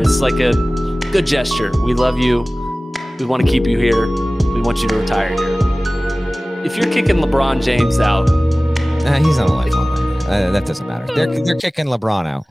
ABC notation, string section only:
X:1
M:4/4
L:1/8
Q:1/4=62
K:Gb
V:1 name="String section"
z8 | [G,FAB]6 [B,=D_F=a]2 | [=B,^D^A]8 |]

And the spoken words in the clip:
It's like a good gesture. We love you. We want to keep you here. We want you to retire here. If you're kicking LeBron James out, Uh, he's not a lifelong Laker. Uh, that doesn't matter. They're they're kicking LeBron out.